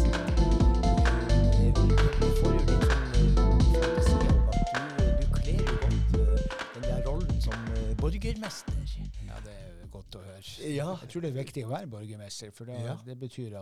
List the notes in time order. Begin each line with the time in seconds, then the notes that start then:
Already playing: F3 D4 E4 C5
0.05 finger snap, closed hi-hat, tambourine
0.14 clap, closed hi-hat, tambourine
0.28 finger snap, kick, tambourine
0.37 G1 F3 B3 E4 A4, open hi-hat, tambourine
0.51 closed hi-hat, tambourine
0.60 G1 F3 B3 E4 A4, kick, closed hi-hat, tambourine
0.74 closed hi-hat, tambourine
0.83 G1 F3 B3 E4 A4 F5, open hi-hat, tambourine
0.97 F5, kick, closed hi-hat, tambourine
1.06 clap, closed hi-hat, tambourine
1.21 tambourine
1.29 G1 D5, open hi-hat, tambourine
1.44 tambourine
1.52 closed hi-hat, tambourine
1.75 G1 F3 B3 E4 G4, open hi-hat, tambourine
1.90 A4, finger snap, closed hi-hat, tambourine
1.99 A4, clap, closed hi-hat, tambourine
2.13 D1, finger snap, tambourine
2.21 F3 B3 E4 A4, open hi-hat, tambourine
2.36 A4, closed hi-hat, tambourine
2.45 F3 B3 E4 A4, closed hi-hat, tambourine
2.59 closed hi-hat, tambourine
2.68 G1 F3 B3 E4 A4 B4, open hi-hat, tambourine
2.82 A4, kick, clap, closed hi-hat, tambourine
2.91 clap, closed hi-hat, tambourine
3.05 tambourine
3.14 G1, open hi-hat, tambourine
3.28 tambourine
3.37 F3 B3 E4 A4, closed hi-hat, tambourine
3.51 B1, tambourine
3.60 G1, kick, open hi-hat, tambourine
3.74 B4, finger snap, closed hi-hat, tambourine
3.83 clap, closed hi-hat, tambourine
3.97 kick, cross-stick, tambourine
4.06 D2 F3 B3 E4 A4, cross-stick, open hi-hat, tambourine
4.21 F1, cross-stick, closed hi-hat, tambourine
4.29 D1, kick, closed hi-hat
4.52 D1 F5, open hi-hat
4.67 F5, closed hi-hat
4.75 clap
4.90 closed hi-hat
4.98 D1 D5, kick, open hi-hat
5.22 closed hi-hat
5.36 closed hi-hat
5.45 D1, open hi-hat
5.59 A4, finger snap, closed hi-hat
5.67 A4, clap
5.82 A1, finger snap, closed hi-hat
5.91 open hi-hat
6.14 A4, kick, closed hi-hat
6.28 A4
6.37 D1 C5, open hi-hat
6.51 C5, clap, closed hi-hat
6.60 clap
6.74 closed hi-hat
6.83 D1 D5, open hi-hat
6.97 D5
7.06 closed hi-hat
7.21 F1, closed hi-hat
7.29 A1, kick, open hi-hat
7.44 finger snap, closed hi-hat
7.52 clap
7.67 finger snap, kick, closed hi-hat
7.75 G1, open hi-hat
7.99 G1, kick, closed hi-hat
8.22 G1, open hi-hat
8.36 closed hi-hat
8.45 clap
8.59 closed hi-hat
8.68 G1, kick, open hi-hat
8.91 closed hi-hat
9.05 closed hi-hat
9.14 G1, open hi-hat
9.28 finger snap, closed hi-hat
9.37 clap
9.51 D1, finger snap, closed hi-hat
9.60 open hi-hat
9.83 kick, closed hi-hat
10.06 G1, open hi-hat
10.20 clap, closed hi-hat
10.29 clap
10.44 closed hi-hat
10.52 G1, open hi-hat
10.75 closed hi-hat
10.90 B1, closed hi-hat
10.98 G1, kick, open hi-hat
11.13 finger snap, closed hi-hat
11.21 clap
11.36 finger snap, kick, closed hi-hat
11.45 D2, open hi-hat
11.59 F1